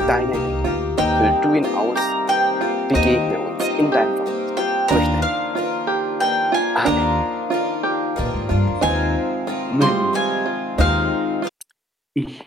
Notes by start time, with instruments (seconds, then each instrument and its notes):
Already playing: mandolin D#5
0.00 upright bass A#1, twelve-string acoustic guitar A#3 D#4 G4, five-string banjo G4
0.33 upright bass C2, twelve-string acoustic guitar D#3 A#3 D#4 G4
0.64 upright bass D2, twelve-string acoustic guitar A#3 D#4 G4, five-string banjo F4
0.97 upright bass D#2, harmonium C3 G3 A#3 D#4, twelve-string acoustic guitar D#3 A#3 C4 G4, five-string banjo D#4, mandolin G5
1.63 twelve-string acoustic guitar D#3 A#3 C4 G4, five-string banjo F4
1.95 five-string banjo G4, mandolin A#5
2.27 twelve-string acoustic guitar D#3 A#3 C4 G4, mandolin G5
2.61 twelve-string acoustic guitar A#3 C4 G4, five-string banjo F4
2.94 upright bass D#2, twelve-string acoustic guitar D#3 A#3 C4 G4, harmonium C4, five-string banjo D#4, mandolin D#5
3.59 twelve-string acoustic guitar D#3 A#3 C4 G4, five-string banjo F4, mandolin D#5
3.92 five-string banjo G4
4.26 twelve-string acoustic guitar D#3 A#3 C4 G4
4.57 twelve-string acoustic guitar A#3 C4 G4, five-string banjo F4, mandolin G5
4.88 upright bass D#2, twelve-string acoustic guitar D#3 A#3, harmonium F3 A#3 F4, five-string banjo D4, mandolin A#5
4.93 twelve-string acoustic guitar D4 F4
5.22 mandolin F5
5.55 twelve-string acoustic guitar D#3 A#3 D4 F4, five-string banjo F4
5.87 five-string banjo G4
6.20 twelve-string acoustic guitar D#3 A#3 D4 F4, mandolin G5
6.52 twelve-string acoustic guitar D4 F4, five-string banjo F4, mandolin G#5
6.56 twelve-string acoustic guitar A#3
6.85 upright bass D#2, twelve-string acoustic guitar D#3 A#3 D4, five-string banjo D4, mandolin A#5
6.89 twelve-string acoustic guitar F4
7.50 twelve-string acoustic guitar D#3 A#3 D4 F4, five-string banjo F4
7.83 five-string banjo G4
8.16 upright bass A#2, twelve-string acoustic guitar D#3 A#3 D4 F4
8.34 upright bass G#2
8.49 upright bass G2, twelve-string acoustic guitar A#3 D4 F4, five-string banjo F4
8.67 upright bass F2
8.81 upright bass D#2, harmonium C3 C4, twelve-string acoustic guitar D#3 G#3 C4 F4, five-string banjo D#4, mandolin G#5
9.47 twelve-string acoustic guitar D#3 G#3 C4 F4, five-string banjo F4
9.81 five-string banjo G3, twelve-string acoustic guitar G#3 C4 F4, mandolin C6
10.13 twelve-string acoustic guitar D#3 G#3 C4 F4, mandolin G#5
10.46 five-string banjo F4
10.78 upright bass D#2, twelve-string acoustic guitar D#3 G#3 C4 F4, five-string banjo D#4, mandolin F5
11.42 twelve-string acoustic guitar D#3 G#3 C4 F4, five-string banjo F4